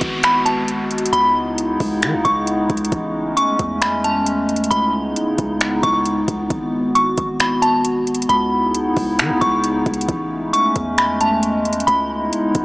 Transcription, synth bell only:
0.00 0.21 C#6 medium
0.24 0.45 B5 medium
0.46 0.67 A5 medium
1.13 1.55 B5 medium
2.25 2.46 C#6 medium
3.37 3.79 C#6 medium
3.82 4.03 B5 medium
4.04 4.25 A5 medium
4.71 5.13 B5 loud
5.83 6.04 C#6 medium
6.95 7.37 C#6 medium
7.41 7.62 B5 medium
7.62 7.83 A5 medium
8.29 8.71 B5 medium
9.41 9.63 C#6 medium
10.53 10.95 C#6 medium
10.98 11.19 B5 medium
11.21 11.42 A5 medium
11.87 12.29 B5 medium

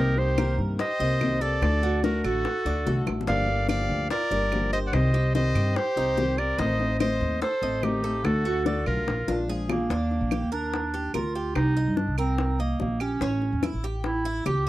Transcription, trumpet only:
0.00 0.17 G4 medium
0.17 0.59 G4 medium
0.79 1.43 C5 medium
1.41 2.02 A4 medium
2.03 2.24 F#4 medium
2.24 3.07 F#4 medium
3.28 3.66 D5 medium
3.70 4.08 D5 medium
4.11 4.69 A#4 medium
4.73 4.79 C5 medium
4.87 4.95 D5 medium
4.93 5.35 C5 medium
5.35 5.77 C5 medium
5.76 6.39 G4 medium
6.38 6.60 A#4 medium
6.58 6.99 C5 medium
7.00 7.38 C5 medium
7.42 7.84 A4 medium
7.83 8.25 D#4 medium
8.24 8.65 F#4 medium
8.66 8.85 F#4 medium
8.86 9.45 F4 medium

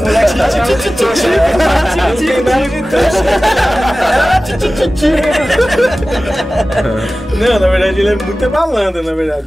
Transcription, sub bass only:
0.05 0.34 C#2 loud
0.62 0.76 B1 medium
1.16 1.24 C#2 soft
1.37 1.55 C#2 medium
1.53 2.12 B1 loud
2.47 2.61 A1 medium
2.65 2.94 A1 medium
3.01 3.46 G#1 loud
4.13 4.28 A#1 medium
4.33 4.51 G#2 loud
4.50 4.79 D#1 loud
4.87 5.16 F#1 medium
5.44 5.57 A#1 medium
5.61 5.90 D2 medium
5.98 6.27 C#2 loud
6.55 6.68 B1 medium
7.09 7.17 C#2 soft
7.29 7.48 C#2 medium
7.46 8.04 B1 medium
8.40 8.54 A1 medium

